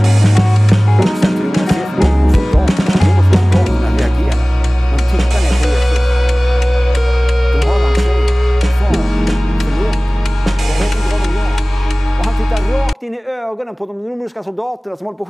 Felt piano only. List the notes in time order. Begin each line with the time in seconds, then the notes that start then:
Already playing: F#3 A#3 C#4 D#4 F#4
0.99 F#3 G#3
1.04 B3 D#4
1.97 F#3 G#3
2.03 B3 D#4
3.31 F#3 G#3 B3 F#4
3.62 A#2 F#3
3.67 C#4 D#4
8.90 E3 G#3
8.95 A#3 D#4